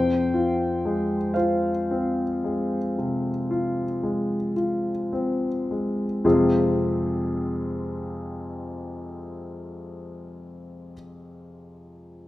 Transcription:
0, 0, Header, 1, 2, 480
1, 0, Start_track
1, 0, Key_signature, -4, "minor"
1, 0, Tempo, 1587302
1, 1379, Tempo, 1675978
1, 1859, Time_signature, 4, 2, 24, 8
1, 1859, Tempo, 1550388
1, 3729, End_track
2, 0, Start_track
2, 0, Title_t, "Grand piano"
2, 0, Program_c, 0, 0
2, 0, Note_on_c, 0, 41, 48
2, 0, Note_on_c, 0, 72, 61
2, 0, Note_on_c, 0, 79, 69
2, 24, Control_c, 0, 64, 127
2, 103, Note_on_c, 0, 65, 37
2, 258, Note_on_c, 0, 56, 41
2, 351, Note_off_c, 0, 65, 0
2, 400, Note_off_c, 0, 72, 0
2, 405, Note_on_c, 0, 77, 45
2, 408, Note_on_c, 0, 72, 41
2, 410, Note_off_c, 0, 79, 0
2, 414, Note_on_c, 0, 65, 40
2, 511, Note_off_c, 0, 56, 0
2, 578, Note_on_c, 0, 60, 39
2, 672, Note_off_c, 0, 65, 0
2, 739, Note_on_c, 0, 56, 35
2, 836, Note_off_c, 0, 60, 0
2, 889, Note_off_c, 0, 41, 0
2, 902, Note_on_c, 0, 48, 34
2, 996, Note_off_c, 0, 56, 0
2, 1060, Note_on_c, 0, 65, 38
2, 1155, Note_off_c, 0, 48, 0
2, 1220, Note_on_c, 0, 56, 33
2, 1315, Note_off_c, 0, 65, 0
2, 1364, Note_off_c, 0, 72, 0
2, 1375, Note_off_c, 0, 77, 0
2, 1380, Note_on_c, 0, 65, 36
2, 1474, Note_off_c, 0, 56, 0
2, 1541, Note_on_c, 0, 60, 40
2, 1639, Note_off_c, 0, 65, 0
2, 1708, Note_on_c, 0, 56, 29
2, 1800, Note_off_c, 0, 60, 0
2, 1858, Note_off_c, 0, 56, 0
2, 1862, Note_on_c, 0, 41, 48
2, 1862, Note_on_c, 0, 48, 42
2, 1862, Note_on_c, 0, 56, 43
2, 1864, Note_on_c, 0, 60, 40
2, 1864, Note_on_c, 0, 68, 46
2, 1865, Note_on_c, 0, 65, 44
2, 1866, Control_c, 0, 64, 0
2, 1932, Control_c, 0, 64, 127
2, 3311, Note_off_c, 0, 41, 0
2, 3311, Note_off_c, 0, 48, 0
2, 3311, Note_off_c, 0, 56, 0
2, 3312, Note_off_c, 0, 60, 0
2, 3313, Note_off_c, 0, 68, 0
2, 3314, Note_off_c, 0, 65, 0
2, 3729, End_track
0, 0, End_of_file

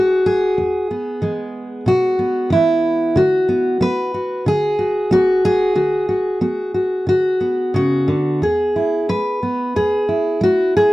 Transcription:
0, 0, Header, 1, 2, 480
1, 0, Start_track
1, 0, Tempo, 647948
1, 432, Time_signature, 4, 2, 24, 8
1, 4751, Tempo, 665927
1, 8005, End_track
2, 0, Start_track
2, 0, Title_t, "Steel-string acoustic guitar"
2, 0, Program_c, 0, 25
2, 0, Note_on_c, 0, 56, 65
2, 0, Note_on_c, 0, 66, 93
2, 0, Note_on_c, 0, 68, 93
2, 185, Note_off_c, 0, 68, 0
2, 193, Note_on_c, 0, 68, 94
2, 383, Note_off_c, 0, 56, 0
2, 428, Note_on_c, 0, 40, 64
2, 669, Note_off_c, 0, 66, 0
2, 672, Note_on_c, 0, 59, 40
2, 858, Note_off_c, 0, 40, 0
2, 902, Note_on_c, 0, 52, 63
2, 908, Note_on_c, 0, 56, 49
2, 1334, Note_off_c, 0, 52, 0
2, 1378, Note_on_c, 0, 47, 66
2, 1386, Note_off_c, 0, 68, 0
2, 1391, Note_on_c, 0, 66, 91
2, 1619, Note_off_c, 0, 59, 0
2, 1622, Note_on_c, 0, 59, 49
2, 1813, Note_off_c, 0, 47, 0
2, 1854, Note_on_c, 0, 52, 68
2, 1867, Note_off_c, 0, 66, 0
2, 1870, Note_on_c, 0, 64, 91
2, 2291, Note_off_c, 0, 52, 0
2, 2316, Note_off_c, 0, 56, 0
2, 2339, Note_on_c, 0, 50, 84
2, 2346, Note_off_c, 0, 59, 0
2, 2348, Note_off_c, 0, 64, 0
2, 2349, Note_on_c, 0, 66, 87
2, 2583, Note_on_c, 0, 59, 47
2, 2775, Note_off_c, 0, 50, 0
2, 2817, Note_off_c, 0, 59, 0
2, 2820, Note_on_c, 0, 59, 73
2, 2832, Note_on_c, 0, 71, 98
2, 3060, Note_off_c, 0, 66, 0
2, 3069, Note_on_c, 0, 66, 46
2, 3257, Note_off_c, 0, 59, 0
2, 3305, Note_on_c, 0, 50, 64
2, 3311, Note_off_c, 0, 71, 0
2, 3318, Note_on_c, 0, 68, 95
2, 3538, Note_off_c, 0, 66, 0
2, 3547, Note_on_c, 0, 66, 48
2, 3740, Note_off_c, 0, 50, 0
2, 3785, Note_on_c, 0, 59, 72
2, 3787, Note_off_c, 0, 66, 0
2, 3796, Note_on_c, 0, 66, 102
2, 4028, Note_off_c, 0, 68, 0
2, 4037, Note_on_c, 0, 68, 110
2, 4217, Note_off_c, 0, 59, 0
2, 4257, Note_off_c, 0, 66, 0
2, 4263, Note_on_c, 0, 50, 75
2, 4266, Note_on_c, 0, 66, 53
2, 4500, Note_off_c, 0, 66, 0
2, 4509, Note_on_c, 0, 66, 44
2, 4699, Note_off_c, 0, 50, 0
2, 4745, Note_off_c, 0, 66, 0
2, 4749, Note_on_c, 0, 59, 58
2, 4754, Note_on_c, 0, 66, 51
2, 4980, Note_off_c, 0, 66, 0
2, 4989, Note_on_c, 0, 66, 45
2, 5177, Note_off_c, 0, 59, 0
2, 5222, Note_on_c, 0, 50, 57
2, 5226, Note_off_c, 0, 66, 0
2, 5237, Note_on_c, 0, 66, 81
2, 5466, Note_on_c, 0, 59, 42
2, 5656, Note_off_c, 0, 50, 0
2, 5707, Note_on_c, 0, 49, 69
2, 5711, Note_off_c, 0, 68, 0
2, 5712, Note_off_c, 0, 66, 0
2, 5721, Note_on_c, 0, 66, 88
2, 5950, Note_off_c, 0, 49, 0
2, 5951, Note_on_c, 0, 50, 60
2, 6195, Note_off_c, 0, 50, 0
2, 6197, Note_on_c, 0, 40, 68
2, 6201, Note_off_c, 0, 66, 0
2, 6205, Note_on_c, 0, 68, 77
2, 6442, Note_on_c, 0, 64, 46
2, 6632, Note_off_c, 0, 40, 0
2, 6680, Note_off_c, 0, 64, 0
2, 6680, Note_on_c, 0, 56, 64
2, 6683, Note_on_c, 0, 71, 91
2, 6920, Note_off_c, 0, 68, 0
2, 6923, Note_off_c, 0, 59, 0
2, 6923, Note_on_c, 0, 59, 40
2, 7109, Note_off_c, 0, 56, 0
2, 7162, Note_on_c, 0, 40, 59
2, 7163, Note_off_c, 0, 59, 0
2, 7166, Note_on_c, 0, 68, 85
2, 7396, Note_off_c, 0, 71, 0
2, 7399, Note_on_c, 0, 64, 44
2, 7588, Note_off_c, 0, 40, 0
2, 7631, Note_on_c, 0, 56, 68
2, 7638, Note_off_c, 0, 68, 0
2, 7650, Note_on_c, 0, 66, 90
2, 7880, Note_off_c, 0, 66, 0
2, 7888, Note_on_c, 0, 68, 97
2, 8005, Note_off_c, 0, 56, 0
2, 8005, Note_off_c, 0, 64, 0
2, 8005, Note_off_c, 0, 68, 0
2, 8005, End_track
0, 0, End_of_file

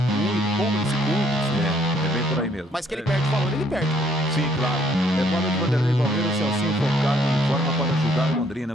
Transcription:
0, 0, Header, 1, 2, 480
1, 0, Start_track
1, 0, Key_signature, 4, "minor"
1, 0, Tempo, 743494
1, 68, Time_signature, 4, 2, 24, 8
1, 5630, End_track
2, 0, Start_track
2, 0, Title_t, "Distorted electric guitar"
2, 0, Program_c, 0, 30
2, 61, Note_on_c, 0, 44, 114
2, 537, Note_off_c, 0, 44, 0
2, 546, Note_on_c, 0, 37, 96
2, 1020, Note_off_c, 0, 37, 0
2, 1026, Note_on_c, 0, 40, 119
2, 1260, Note_off_c, 0, 40, 0
2, 1266, Note_on_c, 0, 39, 95
2, 1500, Note_off_c, 0, 39, 0
2, 1979, Note_on_c, 0, 37, 117
2, 2216, Note_off_c, 0, 37, 0
2, 2226, Note_on_c, 0, 37, 78
2, 2419, Note_off_c, 0, 37, 0
2, 2461, Note_on_c, 0, 39, 101
2, 2937, Note_off_c, 0, 39, 0
2, 2950, Note_on_c, 0, 37, 113
2, 3182, Note_off_c, 0, 37, 0
2, 3192, Note_on_c, 0, 42, 100
2, 3663, Note_off_c, 0, 42, 0
2, 3669, Note_on_c, 0, 47, 94
2, 3902, Note_off_c, 0, 47, 0
2, 3909, Note_on_c, 0, 44, 113
2, 4382, Note_off_c, 0, 44, 0
2, 4387, Note_on_c, 0, 37, 106
2, 4861, Note_off_c, 0, 37, 0
2, 4869, Note_on_c, 0, 40, 108
2, 5102, Note_off_c, 0, 40, 0
2, 5106, Note_on_c, 0, 39, 101
2, 5340, Note_off_c, 0, 39, 0
2, 5630, End_track
0, 0, End_of_file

